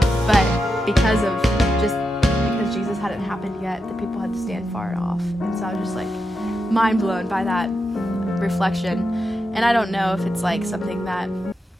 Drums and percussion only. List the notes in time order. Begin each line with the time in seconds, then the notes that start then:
0.02 kick, open hi-hat, ride, tambourine
0.18 tambourine
0.33 kick, snare, crash
0.97 kick, snare
1.44 kick, snare
1.60 kick, snare
2.23 kick, snare, crash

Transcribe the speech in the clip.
But because of just because Jesus hadn't happened yet, the people had to stand far off. And so I was just like mind blown by that reflection. And I don't know if it's like something that